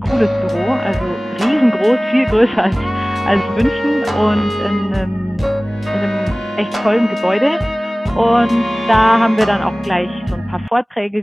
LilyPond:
<<
  \new Staff \with { instrumentName = "Tonewheel organ" } { \time 6/8 \key gis \dorian \tempo 4. = 45 <gis'' ais'' b''>2. | <gis' dis'' ais''>2. | <gis'' ais''>2. | <dis'' eis'' gis''>2. | }
  \new Staff \with { instrumentName = "Tenor saxophone" } { \time 6/8 \key gis \dorian cis'8 dis'8 eis'8 dis'4 eis'8 | fis'4 ais'8 gis'4 r8 | cis'8 dis'8 eis'8 dis'4. | eis'2 r4 | }
  \new Staff \with { instrumentName = "Horn section" } { \time 6/8 \key gis \dorian <dis fis b>2~ <dis fis b>8 r8 | <dis cis' ais'>2~ <dis cis' ais'>8 r8 | <fis dis' b'>2~ <fis dis' b'>8 r8 | <ais gis' cis''>2~ <ais gis' cis''>8 r8 | }
  \new Staff \with { instrumentName = "Tine electric piano" } { \time 6/8 \key gis \dorian <fis gis ais b dis'>4. <fis gis ais b cis' dis'>4. | <fis gis a ais cis' dis'>4. <fis gis ais cis' fis'>4. | <fis gis b d' dis' ais'>4. <fis gis b eis' ais'>4. | <eis gis ais b dis'>4. <eis gis ais b e' eis'>4. | }
  \new Staff \with { instrumentName = "Fingered electric bass" } { \clef bass \time 6/8 \key gis \dorian gis,,2. | fis,,4. fis,,4 g,,8 | gis,,2. | cis,4. cis,4 g,,8 | }
  \new DrumStaff \with { instrumentName = "Drums" } \drummode { \time 6/8 <cymc bd>8 hh8 <hh bd>8 <hc hh>8 hh8 <hh bd>8 | <hh bd>8 hh8 <hh bd>8 <hc hh>8 hh8 <hh bd>8 | <hh bd>8 hh8 <hh bd>8 <hc hh>8 hh8 <hh bd>8 | <hh bd>8 hh8 <hh bd>8 <hc hh>8 hh8 <hh bd>8 | }
>>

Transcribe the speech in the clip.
cooles Büro, also riesengroß, viel größer als, als München und in einem, in einem echt tollen Gebäude. Und da haben wir dann auch gleich so ein paar Vorträge